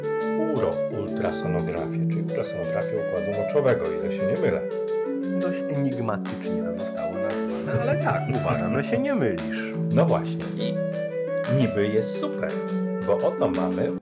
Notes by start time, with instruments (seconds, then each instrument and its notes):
Already playing: marimba D3 F#4
0.02 kalimba A3, native american-style wooden flute A4, maracas
0.20 marimba A3, kalimba D5, maracas
0.38 marimba E5
0.56 native american-style wooden flute A4, kalimba C#5, marimba E5, maracas
0.72 marimba C#5, native american-style wooden flute C#5, maracas
0.90 kalimba E4, native american-style wooden flute A4, marimba C#5
1.07 marimba A3 E5, native american-style wooden flute G4, maracas
1.24 kalimba A4, maracas
1.41 kalimba E3, marimba G4
1.59 marimba E3, maracas
1.77 kalimba E4, marimba G4, maracas
1.94 marimba E3
2.11 kalimba G3, marimba B4, maracas
2.28 marimba G3, native american-style wooden flute B4, kalimba C#5, maracas
2.45 native american-style wooden flute D5, marimba D5
2.63 kalimba B4, native american-style wooden flute C#5, marimba D5, maracas
2.80 marimba B4, native american-style wooden flute B4, maracas
2.97 kalimba D4, marimba B4, native american-style wooden flute C#5
3.14 marimba G3 D5, native american-style wooden flute D5, maracas
3.32 kalimba C#5, native american-style wooden flute E5, maracas
3.49 kalimba G3, marimba B4, native american-style wooden flute D5
3.66 marimba D4, native american-style wooden flute B4, maracas
3.84 kalimba G4, native american-style wooden flute A4, marimba B4, maracas
4.00 marimba G3, native american-style wooden flute B4
4.17 kalimba F#3, native american-style wooden flute C#5, maracas
4.34 marimba F#3, native american-style wooden flute A4, kalimba B4, maracas
4.52 native american-style wooden flute B4, marimba C#5
4.70 native american-style wooden flute A4, kalimba A4, marimba C#5, maracas
4.87 native american-style wooden flute A4, marimba A4, maracas
5.04 kalimba C#4, marimba A4, native american-style wooden flute B4
5.21 marimba F#3, native american-style wooden flute C#5, maracas
5.41 kalimba B4, maracas
5.58 kalimba F#3, marimba A4
5.74 marimba C#4, maracas
5.91 kalimba F#4, marimba A4, maracas
6.09 marimba F#3
6.26 kalimba A3, marimba C#5, clap, maracas
6.44 marimba A3, native american-style wooden flute A4, kalimba D5, maracas
6.61 native american-style wooden flute B4, marimba E5
6.74 native american-style wooden flute C#5 D5
6.78 kalimba C#5, marimba E5, clap, maracas
6.96 marimba C#5, native american-style wooden flute E5, maracas
7.13 kalimba E4, native american-style wooden flute C#5
7.30 marimba A3 E5, native american-style wooden flute A4, clap, maracas
7.47 kalimba G4, native american-style wooden flute B4, clap, maracas
7.65 kalimba D3, marimba F#4, native american-style wooden flute C#5, clap
7.83 marimba D3, native american-style wooden flute D5, maracas
8.00 kalimba D4, marimba F#4, native american-style wooden flute E5, clap, maracas
8.18 marimba D3, native american-style wooden flute F#5, clap
8.34 kalimba A3, marimba A4, native american-style wooden flute E5, clap, maracas
8.52 marimba A3, kalimba D5, maracas
8.70 marimba E5
8.87 kalimba C#5, marimba E5, clap, maracas
9.04 marimba C#5, maracas
9.21 kalimba E4, marimba C#5
9.38 marimba A3 E5, clap, maracas
9.55 kalimba A4, clap, maracas
9.73 kalimba E3, marimba G4, clap
9.90 marimba E3, maracas
10.08 kalimba E4, marimba G4, clap, maracas
10.24 marimba E3, clap
10.41 kalimba G3, marimba B4, clap, maracas
10.58 marimba G3, native american-style wooden flute B4, kalimba C#5, maracas
10.74 native american-style wooden flute C#5, marimba D5
10.92 kalimba B4, native american-style wooden flute D5, marimba D5, clap, maracas
11.10 native american-style wooden flute B4, marimba B4
11.27 kalimba D4, marimba B4, native american-style wooden flute C#5
11.45 marimba G3 D5, native american-style wooden flute D5, clap, maracas
11.61 kalimba C#5, native american-style wooden flute E5, clap, maracas
11.78 kalimba G3, marimba B4, native american-style wooden flute C#5, clap
11.96 marimba D4, native american-style wooden flute B4, maracas
12.15 kalimba G4, clap, maracas
12.33 marimba G3, clap
12.49 kalimba F#3, native american-style wooden flute A4, marimba D5, clap, maracas
12.68 marimba F#3, kalimba B4, clap, maracas
12.85 marimba C#5
13.02 kalimba A4, marimba C#5, clap, maracas
13.20 marimba A4, clap, maracas
13.38 kalimba C#4, marimba A4
13.54 marimba F#3 C#5, clap, maracas
13.72 kalimba B4, clap, maracas
13.89 kalimba F#3, marimba A4, clap